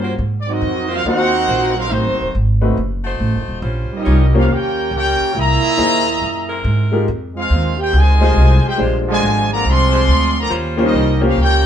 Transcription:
Already playing: G2 A#3 C#4 F4 G4 C5
0.02 A#3 F4 F#4 C5
0.19 G#2
0.41 D5
0.47 F#3 C4 D#4 A#4
0.51 C4 F#4 D#5
0.62 F2
0.88 F#3 A#3 C4 F4 F#4 C5
0.93 D#4 A#4 C5 F5
1.04 D#2 A#3 C4 D#4 F4 F#4 A#4 C5 F#5
1.47 A#1 A#3 F4 F#4 C5
1.75 F#3 C4 D#4 F4 C5 F5
1.79 A#4
1.89 A1 D#3 F#3 A3 C4 D#4 F#4 C5
2.06 F#1
2.21 D#1
2.35 G#1
2.61 A3 C4 D#4 F#4 B4
2.77 F#1
3.04 A3 D#4 F#4 C5
3.20 A1
3.34 F#1
3.48 D#1
3.62 A#1 G3 C#4 F4 C5
3.91 G3 A#3 D#4, muted upright bass stroke
3.96 C#4 G4 A#4 D#5
4.05 C2 G3 C#4 F4 C#5
4.34 A#3 C#4 F4 G4 A#4 C5 F5
4.46 D#2 A#3 C#4 G4 F5
4.52 F4 A#4 C#5 G5
4.91 C#2 A#3 C#4 G4
4.95 F4 A#4 C#5 G5
5.20 muted upright bass stroke
5.34 C2 A#2 A#3 E4 G#4
5.39 D#5 E5 A#5
5.77 D#2 A#3 D#4 E4 G#4 C5
6.21 F#2
6.49 G#3 C4 E4 A#4
6.64 G#2
6.92 G#3 D#4 F4 G4 A#4
7.08 F2
7.35 G#3 C4 D#4 F4 G#4 C5 F5
7.50 D#2
7.78 D#4 G4 G#4 C5 G5
7.93 C#2 C3 D#3 G#3 F4 C5 D#5 G#5
8.20 F3 G3 G#3 D#4 F4 C5
8.36 C2
8.65 D#4 G4 G#4 C5 G5
8.78 A#1 G3 G#3 D4 F4 G4 C5
9.06 D3 F3 G#3 F4 C5
9.11 D5 G#5
9.22 G#1
9.51 D3 F3 A#3 G#4 D5 F5 A#5
9.65 C2 F3 G#3 C4 G#4 D5 C6
9.69 F5
9.91 G#3 D4 G4 C5
10.08 D2
10.38 D3 F3 A#3 G#4 D5 F5 A#5
10.49 D#2 G3 C#4 F4 C5
10.77 A#3 C#4 F4 G4 C5
10.81 G3 A#3 C#4 D#4 G4 A#4 D#5
10.93 C2 G3 C#4 F4 C5
11.21 A#3 C#4 F4 G4 C5
11.25 A#3 C#4 F4 G4 A#4 F5
11.37 C#2 A#3
11.41 C#4 F4 G4 A#4 C#5 G5

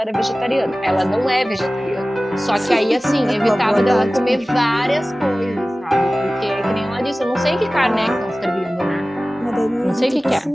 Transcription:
0.14 C2 C3 G5
0.35 E5
0.51 G3 E4 G4
0.73 D5
0.86 G1 G2 E5
1.23 G3 E4 G4
1.45 D5
1.59 C2 C3 C5
1.96 G3 E4 G4
2.16 B4
2.32 G1 G2
2.67 G3 E4 G4 C5
3.04 D2 D3 D5
3.40 B3 F4 G4 F5
3.76 G2 G3 D5
4.13 B3 F4 G4
4.48 D2 D3
4.84 B3 F4 G4
5.20 G2 G3
5.56 B3 F4 G4
5.91 C2 C3 G5
6.13 E5
6.28 C4 E4 G4
6.49 D5
6.64 G1 G2 E5
7.00 C4 E4 G4
7.21 D5
7.35 F1 F2 C5
7.71 C4 F4 A4 D5
7.93 E5
8.07 C2 C3 D5
8.29 E5
8.44 C4 F4 A4 F5
8.65 E5
8.80 G1 G2 D5
9.16 B3 D4 G4
9.53 D2 D3
9.88 B3 D4 G4
10.25 G1 G2 E5

